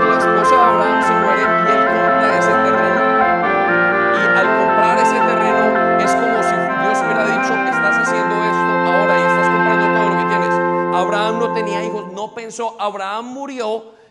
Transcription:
Already playing: F2 D6
0.00 A3 C4 C5
0.22 F3 A3 A4
0.42 A3 C4 C5 C6
0.63 F3 A3 A4 A#5
0.83 A3 C4 C5 A5
1.03 F3 A3 A4
1.23 A3 C4 C5 E5
1.44 F3 A3 A4
1.65 A2 A3 C4 A4 F5
1.87 F3 A3 C5
2.08 A3 C4 A4
2.30 F3 A3 C5
2.51 A3 C4 A4 G5
2.74 F3 A3 C5
2.96 A3 C4 A4
3.19 A3 C5 F5
3.23 F3
3.42 A#2 G3 D4 G4 G5
3.65 F3 F4 A#4
3.90 G3 D4 G4
4.14 F3 F4 A#4
4.40 C3 A3 C4 C5 A5
4.67 F3 A3 A4
4.92 A3 C4 C5
5.19 F3 A3 A4
5.45 A3 C4 C5 F5
5.74 F3 A3 A4
6.04 A3 C4 C5
6.35 F3 A3 A4
6.67 G3 C4 C5 G5
7.01 E3 A#3 A#4
7.35 G3 C4 C5
7.71 E3 A#3 A#4
8.06 F2 F3 C4 C5 A5

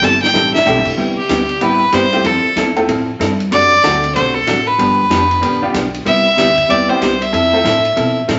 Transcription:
0.02 G1 C3 E3 G3 C4 E4 A4 A5, snare, hi-hat pedal
0.23 G5, snare
0.34 A1 C3 E3 G3 C4 E4 A4, snare
0.54 E5, snare
0.65 B1 C3 E3 G3 A3 C4 D4 E4 G4 A4, snare, hi-hat pedal
0.85 muted upright bass stroke, kick, crash
0.97 C2 C3 G3 B3 E4 G4
1.17 G4
1.29 D2 C3 G3 B3 E4 G4, snare, hi-hat pedal, ride
1.49 ride
1.61 A2 C3 G3 B3 C4 E4 G4 B4, ride
1.92 G2 C3 G3 B3 E4 G4 C5, snare, hi-hat pedal, ride
2.12 A3 C4 E4 F4 G4, ride
2.24 F2 F3 C4 E4 A4, ride
2.56 E2 F3 C4 E4 A4, snare, hi-hat pedal, ride
2.76 A3 C4 E4 F4 A4, ride
2.88 A2 F3 C4 E4 A4, ride
3.19 G2 F3 C4 E4 A4, snare, hi-hat pedal, ride
3.40 ride
3.51 F#2 C3 F#3 A3 D4 F#4 D5, ride
3.84 D2 C3 F#3 A3 C4 D4 F#4 A4, snare, hi-hat pedal, ride
4.04 ride
4.15 B1 C3 F#3 A3 D4 F#4 C5, ride
4.34 A4
4.47 A1 C3 F#3 A3 D4 F#4, snare, hi-hat pedal, ride
4.67 B4
4.78 G1 D3 F3 B3 D4 G4, ride
5.10 F1 D3 F3 B3 D4 G4, snare, hi-hat pedal, ride
5.31 ride
5.41 A1 D3 F3 B3 D4 G4, ride
5.62 G3 B3 D4 F4 G4
5.73 B1 D3 F3 B3 D4 G4, snare, hi-hat pedal, ride
5.94 ride
6.05 C2 C3 G3 B3 E4 G4 E5, ride
6.37 D2 C3 G3 B3 E4 G4, snare, hi-hat pedal, ride
6.58 kick, ride
6.69 E2 C3 G3 B3 E4 G4 D5, ride
6.89 G3 B3 C4 E4 G4 C5
7.01 C2 C3 G3 B3 E4 G4, snare, hi-hat pedal, ride
7.22 E5, ride
7.32 F2 F3 C4 E4 A4, ride
7.53 A3 C4 E4 F4 A4
7.64 A2 F3 C4 E4 A4, snare, hi-hat pedal, ride
7.85 ride
7.96 B2 F3 C4 E4 A4, ride
8.28 A2 F3 C4 E4 A4, snare, hi-hat pedal, ride

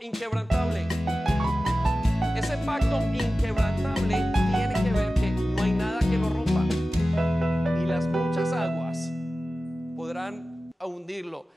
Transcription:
0.13 snare
0.32 mid tom
0.50 E2 B2 E3 G#3 B3 E4 E5, kick, closed hi-hat
0.70 E3 G#3 B3 E4, closed hi-hat
0.89 E3 G#3 B3 E4, cross-stick, closed hi-hat
1.07 E3 G#3 B3 E4 F#5, closed hi-hat
1.26 C#2 E2 B2 E3 G#3 B3 E4 G#5, kick, closed hi-hat
1.40 C#6
1.44 B3 E4 B5, closed hi-hat
1.48 E3 G#3
1.65 B1 E3 G#3 B3 E4 B5, cross-stick, closed hi-hat
1.84 E3 G#3 B3 E4 A5, kick, closed hi-hat
2.03 A1 A2 E3 A3 C#4 E4, kick, closed hi-hat
2.22 A3 C#4 E4 F#5, closed hi-hat
2.42 E3 A3 C#4 E4, cross-stick, closed hi-hat
2.61 A3 C#4 E4, closed hi-hat
2.79 A1 A2 E3 A3 C#4 E5, kick, closed hi-hat
2.83 E4
3.00 A3 C#4 E4, closed hi-hat
3.20 G#1 E3 A3 C#4 E4, cross-stick, closed hi-hat
3.39 A3 C#4 E4, kick, closed hi-hat
3.57 F#1 F#3 G#3 C#4 F#4 E5, kick, closed hi-hat
3.77 G#3 C#4 F#4, closed hi-hat
3.96 F#1 F#3 G#3 C#4 F#4, cross-stick, closed hi-hat
4.13 F#4 F#5, closed hi-hat
4.17 G#3 C#4
4.34 G#1 F#3 G#3 C#4 F#4 G#5, kick, closed hi-hat
4.54 G#3 C#4 F#4 F#5, closed hi-hat
4.74 A1 F#3 G#3 C#4 F#4 E5, cross-stick, closed hi-hat
4.94 G#3 C#4 F#4 D#5, kick, closed hi-hat
5.16 B1 B2 F#3 B3 D#4 F#4, kick, closed hi-hat
5.37 B3 D#4 F#4, closed hi-hat
5.58 F#3 B3 D#4 F#4, cross-stick, closed hi-hat
5.79 B3 D#4 F#4, closed hi-hat
6.01 C#2 B2 F#3 B3 D#4 F#4, kick, closed hi-hat
6.24 B3 D#4 F#4, closed hi-hat
6.46 D#2 F#3 B3 D#4 F#4, snare
6.70 B3 D#4 F#4, snare
6.92 E2 B2 E3, kick, ride
6.96 G#3 B3 G#4
7.13 D#5
7.17 B4 E5
7.41 B4 E5
7.65 B4 D5
7.89 B4 D5
8.14 G4 B4
8.37 G4 B4
8.61 E5

